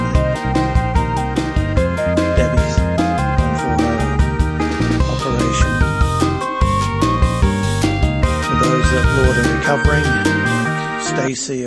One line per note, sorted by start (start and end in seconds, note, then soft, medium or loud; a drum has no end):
0.00 0.12 A#1 medium
0.00 0.12 A#3 soft
0.00 0.11 D#4 medium
0.00 0.13 D#4 medium
0.00 0.13 G4 medium
0.00 0.11 A#4 medium
0.00 0.12 C5 medium
0.00 0.14 C5 medium
0.13 0.32 C2 loud
0.13 0.34 C3 medium
0.13 0.34 D#3 medium
0.13 0.34 A#3 medium
0.13 0.51 D#4 medium
0.13 0.34 D#4 medium
0.13 0.32 G4 medium
0.13 0.51 A#4 medium
0.13 0.52 C5 loud
0.13 0.34 C5 loud
0.13 0.33 D#5 medium
0.13 kick loud
0.13 closed hi-hat medium
0.33 0.54 A#3 soft
0.33 0.55 D#4 soft
0.33 0.54 G4 medium
0.33 0.55 A#4 medium
0.33 0.73 G5 loud
0.33 snare soft
0.33 closed hi-hat medium
0.45 0.71 C2 medium
0.54 0.75 D#3 medium
0.54 0.75 A#3 medium
0.54 0.91 D#4 medium
0.54 0.74 D#4 medium
0.54 0.73 G4 medium
0.54 0.92 A#4 medium
0.54 0.74 C5 medium
0.54 0.92 C5 medium
0.54 snare loud
0.54 closed hi-hat medium
0.74 1.16 A#1 medium
0.74 0.95 A#3 soft
0.74 0.95 D#4 soft
0.74 0.95 G4 soft
0.74 0.95 C5 medium
0.74 0.95 G5 loud
0.74 kick medium
0.74 closed hi-hat medium
0.94 1.16 C3 medium
0.94 1.16 D#3 medium
0.94 1.16 A#3 medium
0.94 1.13 D#4 medium
0.94 1.15 D#4 medium
0.94 1.14 G4 medium
0.94 1.13 A#4 medium
0.94 1.33 A#4 medium
0.94 1.14 C5 medium
0.94 1.18 A#5 loud
0.94 kick medium
0.94 closed hi-hat medium
1.14 1.50 C2 medium
1.14 1.35 A#3 soft
1.14 1.33 D#4 medium
1.14 1.36 D#4 soft
1.14 1.36 G4 medium
1.14 1.34 A#4 medium
1.14 1.34 C5 medium
1.14 1.37 G5 medium
1.14 closed hi-hat medium
1.35 1.56 D#3 medium
1.35 1.56 A#3 medium
1.35 1.72 D#4 medium
1.35 1.56 D#4 medium
1.35 1.56 G4 medium
1.35 1.54 G4 medium
1.35 1.73 A#4 medium
1.35 1.73 C5 medium
1.35 snare loud
1.35 closed hi-hat medium
1.55 1.74 G1 medium
1.55 1.77 A#3 soft
1.55 1.77 D#4 medium
1.55 1.76 G4 medium
1.55 kick medium
1.55 closed hi-hat medium
1.75 1.96 F2 medium
1.75 1.94 F2 loud
1.75 1.97 C3 medium
1.75 1.97 F3 medium
1.75 1.97 G#3 medium
1.75 1.96 C4 medium
1.75 2.13 F4 medium
1.75 2.14 G#4 medium
1.75 1.95 G#4 medium
1.75 1.86 C5 medium
1.75 2.14 C5 loud
1.75 1.97 C5 loud
1.75 kick loud
1.75 closed hi-hat medium
1.97 2.15 F3 soft
1.97 2.17 G#3 soft
1.97 2.17 C4 soft
1.97 2.17 G#4 medium
1.97 2.17 A#4 medium
1.97 2.35 D#5 medium
1.97 closed hi-hat medium
2.06 2.32 F2 medium
2.16 2.37 F3 medium
2.16 2.38 G#3 medium
2.16 2.37 C4 medium
2.16 2.54 F4 medium
2.16 2.54 G#4 medium
2.16 2.35 G#4 medium
2.16 2.36 C5 medium
2.16 2.55 C5 medium
2.16 snare loud
2.16 closed hi-hat medium
2.37 2.72 D#2 medium
2.37 2.56 F3 soft
2.37 2.57 G#3 soft
2.37 2.57 C4 soft
2.37 2.57 G#4 soft
2.37 2.57 C5 medium
2.37 2.99 D#5 loud
2.37 kick medium
2.37 closed hi-hat medium
2.56 2.77 F2 medium
2.56 2.77 C3 medium
2.56 2.78 F3 medium
2.56 2.78 G#3 medium
2.56 2.77 C4 medium
2.56 2.75 F4 medium
2.56 2.76 G#4 medium
2.56 2.95 A#4 medium
2.56 2.76 C5 medium
2.56 kick medium
2.56 closed hi-hat medium
2.77 2.95 F2 medium
2.77 2.97 F3 soft
2.77 2.98 G#3 soft
2.77 2.98 C4 medium
2.77 2.96 F4 medium
2.77 2.96 G#4 medium
2.77 2.98 G#4 soft
2.77 2.96 C5 medium
2.77 kick medium
2.77 closed hi-hat medium
2.97 3.15 F2 medium
2.97 3.18 F3 medium
2.97 3.19 G#3 medium
2.97 3.17 C4 medium
2.97 3.35 F4 medium
2.97 3.18 G#4 medium
2.97 3.35 G#4 medium
2.97 3.16 G#4 medium
2.97 3.35 C5 medium
2.97 3.20 F5 loud
2.97 snare loud
2.97 closed hi-hat medium
3.17 3.35 C#2 medium
3.17 3.37 F3 soft
3.17 3.38 G#3 soft
3.17 3.38 C4 soft
3.17 3.38 G#4 medium
3.17 3.37 C5 medium
3.17 4.60 G5 loud
3.17 closed hi-hat medium
3.37 3.56 D#2 loud
3.37 3.58 D#3 medium
3.37 3.58 A#3 medium
3.37 3.74 D#4 medium
3.37 3.59 D#4 medium
3.37 3.75 G4 medium
3.37 3.57 G4 medium
3.37 3.75 A#4 loud
3.37 3.58 C5 medium
3.37 kick loud
3.37 closed hi-hat medium
3.58 3.78 A#3 soft
3.58 3.79 D#4 soft
3.58 3.79 G4 medium
3.58 3.78 A#4 medium
3.58 closed hi-hat medium
3.69 3.94 D#2 medium
3.78 3.98 D#3 medium
3.78 3.99 A#3 medium
3.78 4.15 D#4 medium
3.78 3.98 D#4 medium
3.78 4.16 G4 medium
3.78 3.98 G4 medium
3.78 3.97 G4 medium
3.78 4.16 A#4 loud
3.78 snare loud
3.78 closed hi-hat medium
3.98 4.33 C#2 medium
3.98 4.18 A#3 soft
3.98 4.19 D#4 soft
3.98 4.19 G4 medium
3.98 4.19 G#4 medium
3.98 closed hi-hat medium
4.19 4.39 D#3 medium
4.19 4.40 A#3 medium
4.19 4.36 D#4 medium
4.19 4.40 D#4 medium
4.19 4.37 G4 medium
4.19 4.38 G4 medium
4.19 4.57 A#4 medium
4.19 4.38 A#4 medium
4.19 kick medium
4.19 closed hi-hat medium
4.37 4.74 D#2 medium
4.37 4.57 D#4 medium
4.37 4.60 D#4 soft
4.37 4.57 G4 medium
4.37 4.59 G4 medium
4.37 4.58 A#4 medium
4.37 kick medium
4.37 closed hi-hat medium
4.42 4.59 A#3 soft
4.58 4.80 D#3 medium
4.58 4.80 A#3 medium
4.58 4.96 D#4 medium
4.58 4.79 D#4 medium
4.58 4.96 G4 medium
4.58 4.80 G#4 medium
4.58 4.97 A#4 medium
4.58 snare medium
4.62 4.78 G4 medium
4.70 snare medium
4.80 4.97 A#1 medium
4.80 5.00 A#3 soft
4.80 4.99 D#4 medium
4.80 5.00 G4 medium
4.80 snare medium
4.91 snare medium
4.99 5.17 C2 loud
4.99 5.20 C3 medium
4.99 5.20 D#3 medium
4.99 5.20 C4 medium
4.99 5.20 D#4 medium
4.99 5.18 G4 loud
4.99 5.20 C5 loud
4.99 6.23 D#5 loud
4.99 kick loud
4.99 crash loud
5.19 5.38 C4 soft
5.19 5.40 D#4 medium
5.19 5.40 G4 medium
5.19 5.40 A#4 medium
5.19 5.63 D#6 loud
5.19 snare soft
5.19 clap medium
5.19 hi-hat pedal medium
5.19 open hi-hat medium
5.30 5.62 C2 medium
5.39 5.60 D#3 medium
5.39 5.60 C4 medium
5.39 5.59 D#4 medium
5.39 5.57 G4 medium
5.39 5.60 C5 medium
5.39 snare loud
5.39 clap medium
5.39 hi-hat pedal medium
5.39 open hi-hat medium
5.59 5.78 G#1 medium
5.59 5.79 C4 soft
5.59 5.80 D#4 soft
5.59 5.80 G4 soft
5.59 5.80 C5 medium
5.59 5.83 G6 loud
5.59 kick medium
5.59 hi-hat pedal medium
5.59 open hi-hat medium
5.79 5.98 G1 medium
5.79 6.00 C3 medium
5.79 6.00 D#3 medium
5.79 6.01 C4 medium
5.79 6.00 D#4 medium
5.79 5.98 G4 medium
5.79 6.19 A#4 medium
5.79 6.03 F6 loud
5.79 kick medium
5.79 hi-hat pedal medium
5.79 open hi-hat medium
5.99 6.35 F1 medium
5.99 6.20 C4 soft
5.99 6.20 D#4 medium
5.99 6.20 G4 soft
5.99 6.40 D#6 loud
5.99 kick medium
5.99 hi-hat pedal medium
5.99 open hi-hat medium
6.20 6.41 D#3 medium
6.20 6.41 C4 medium
6.20 6.40 D#4 medium
6.20 6.41 G4 medium
6.20 6.39 G4 medium
6.20 6.62 C5 medium
6.20 snare loud
6.20 clap medium
6.20 hi-hat pedal medium
6.20 open hi-hat medium
6.40 6.61 C4 soft
6.40 6.61 D#4 soft
6.40 6.61 G4 medium
6.40 6.60 C5 medium
6.40 7.99 C#6 medium
6.40 hi-hat pedal medium
6.40 open hi-hat medium
6.61 6.87 G1 loud
6.61 6.81 G3 medium
6.61 6.82 A#3 medium
6.61 6.81 C#4 medium
6.61 6.80 G4 medium
6.61 7.03 A#4 medium
6.61 6.81 C5 loud
6.61 kick loud
6.61 hi-hat pedal medium
6.61 open hi-hat medium
6.81 7.01 A#3 soft
6.81 7.01 C#4 soft
6.81 7.02 G4 medium
6.81 7.02 A#4 medium
6.81 clap medium
6.81 hi-hat pedal medium
6.81 open hi-hat medium
6.92 7.01 G1 medium
7.01 7.19 A#1 medium
7.01 7.22 G3 medium
7.01 7.22 A#3 medium
7.01 7.22 C#4 medium
7.01 7.20 G4 medium
7.01 7.21 C5 medium
7.01 7.44 D#5 loud
7.01 snare loud
7.01 clap medium
7.01 hi-hat pedal medium
7.01 open hi-hat medium
7.21 7.39 A#1 medium
7.21 7.41 A#3 soft
7.21 7.41 C#4 medium
7.21 7.42 G4 medium
7.21 7.42 C5 medium
7.21 kick medium
7.21 hi-hat pedal medium
7.21 open hi-hat medium
7.41 7.60 G2 loud
7.41 7.62 G3 medium
7.41 7.62 A#3 medium
7.41 7.63 C#4 medium
7.41 7.61 G4 medium
7.41 7.81 A#4 medium
7.41 7.82 C#5 medium
7.41 kick medium
7.41 hi-hat pedal medium
7.41 open hi-hat medium
7.62 7.80 G1 medium
7.62 7.82 A#3 soft
7.62 7.83 C#4 medium
7.62 7.83 G4 medium
7.62 hi-hat pedal medium
7.62 open hi-hat medium
7.82 8.00 G1 loud
7.82 8.03 G3 medium
7.82 8.03 A#3 medium
7.82 8.03 C#4 medium
7.82 8.03 G4 medium
7.82 8.01 G4 medium
7.82 8.24 F5 loud
7.82 snare loud
7.82 clap loud
7.82 hi-hat pedal medium
7.82 open hi-hat medium
8.02 8.20 C#2 medium
8.02 8.22 A#3 medium
8.02 8.23 C#4 medium
8.02 8.23 D#4 medium
8.02 8.23 G4 medium
8.02 kick medium
8.02 hi-hat pedal medium
8.02 open hi-hat medium
8.22 8.40 D#2 loud
8.22 8.43 D#3 medium
8.22 8.43 A#3 medium
8.22 8.60 D#4 medium
8.22 8.43 D#4 loud
8.22 8.60 G4 medium
8.22 8.41 G4 loud
8.22 8.61 A#4 loud
8.22 8.43 C5 loud
8.22 9.98 D#5 loud
8.22 kick loud
8.22 hi-hat pedal medium
8.22 open hi-hat medium
8.43 8.62 A#3 soft
8.43 8.63 D#4 medium
8.43 8.63 G4 medium
8.43 8.64 A#4 medium
8.43 8.85 D#6 loud
8.43 clap medium
8.43 hi-hat pedal medium
8.43 open hi-hat medium
8.54 8.62 D#2 medium
8.62 8.83 D#3 medium
8.62 8.81 D#3 loud
8.62 8.84 A#3 medium
8.62 9.00 D#4 medium
8.62 8.84 D#4 medium
8.62 9.01 G4 medium
8.62 8.82 G4 medium
8.62 9.01 A#4 medium
8.62 8.83 C5 medium
8.62 snare loud
8.62 clap loud
8.62 hi-hat pedal medium
8.62 open hi-hat medium
8.83 9.01 D#2 medium
8.83 9.03 A#3 soft
8.83 9.04 D#4 soft
8.83 9.04 G4 medium
8.83 9.04 C5 medium
8.83 9.05 G6 loud
8.83 kick medium
8.83 hi-hat pedal medium
8.83 open hi-hat medium
9.03 9.21 A#1 medium
9.03 9.24 D#3 medium
9.03 9.25 A#3 medium
9.03 9.41 D#4 medium
9.03 9.24 D#4 medium
9.03 9.41 G4 medium
9.03 9.22 G4 medium
9.03 9.42 A#4 medium
9.03 9.25 F6 loud
9.03 kick medium
9.03 hi-hat pedal medium
9.03 open hi-hat medium
9.23 9.59 C#2 loud
9.23 9.43 A#3 soft
9.23 9.44 D#4 medium
9.23 9.44 G4 medium
9.23 9.63 G6 loud
9.23 kick loud
9.23 hi-hat pedal medium
9.23 open hi-hat medium
9.43 9.64 D#3 medium
9.43 9.64 A#3 medium
9.43 9.81 D#4 medium
9.43 9.64 D#4 medium
9.43 9.64 G4 medium
9.43 9.82 G4 medium
9.43 9.63 G4 medium
9.43 9.82 C#5 medium
9.43 snare loud
9.43 clap medium
9.43 hi-hat pedal medium
9.43 open hi-hat medium
9.64 9.84 A#3 medium
9.64 9.84 D#4 medium
9.64 9.85 G4 medium
9.64 9.84 A#4 medium
9.64 11.22 G6 loud
9.64 hi-hat pedal medium
9.64 open hi-hat medium
9.84 10.11 D#2 loud
9.84 10.05 D#3 medium
9.84 10.05 A#3 medium
9.84 10.22 D#4 medium
9.84 10.05 D#4 medium
9.84 10.22 G4 medium
9.84 10.04 G4 loud
9.84 10.05 A#4 loud
9.84 10.23 A#4 medium
9.84 kick loud
9.84 hi-hat pedal medium
9.84 open hi-hat loud
10.05 10.25 A#3 soft
10.05 10.26 D#4 medium
10.05 10.25 G4 medium
10.05 snare soft
10.05 clap medium
10.05 hi-hat pedal medium
10.05 open hi-hat medium
10.15 10.24 G2 medium
10.24 10.43 G2 medium
10.24 10.46 D#3 medium
10.24 10.46 A#3 medium
10.24 10.62 D#4 loud
10.24 10.46 D#4 medium
10.24 10.63 G4 medium
10.24 10.44 G4 medium
10.24 10.47 A#4 medium
10.24 10.45 A#4 medium
10.24 10.63 C5 loud
10.24 snare loud
10.24 clap medium
10.24 hi-hat pedal medium
10.24 open hi-hat medium
10.45 10.63 A#2 medium
10.45 10.65 A#3 medium
10.45 10.65 D#4 medium
10.45 10.64 G4 medium
10.45 10.66 G4 medium
10.45 10.67 C5 medium
10.45 hi-hat pedal medium
10.45 open hi-hat medium
10.65 10.86 D#3 medium
10.65 10.86 A#3 medium
10.65 11.02 D#4 medium
10.65 10.86 D#4 loud
10.65 11.04 G4 medium
10.65 11.03 G4 medium
10.65 10.84 G4 medium
10.65 11.26 A#4 medium
10.65 11.03 A#4 loud
10.86 11.06 A#3 soft
10.86 11.07 D#4 medium
10.86 11.06 G4 medium
11.05 11.27 D#3 medium
11.05 11.27 A#3 medium
11.05 11.28 D#4 medium
11.05 11.27 D#4 medium
11.05 11.26 F4 medium
11.05 11.28 G4 medium
11.05 11.28 A#4 loud
11.09 11.26 G4 medium